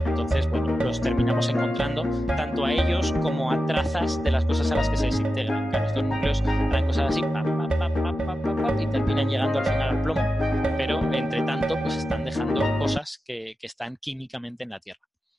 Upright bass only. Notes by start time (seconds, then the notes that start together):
Already playing: D#2
0.31 D#2
0.80 A#1
1.18 A#2
1.79 A#1
2.28 D2
2.78 D#2
3.15 D#3
3.77 D#2
4.26 D#2
4.75 G#1
5.13 G#2
5.73 G#1
6.23 G#1
6.72 D#2
7.09 D#3
7.70 D#2
8.19 D#2
8.69 G#1
9.07 G#2
9.67 G#1
10.16 G#1
10.64 D#2
11.01 D#3
11.61 D#2
12.10 D#2
12.59 G#1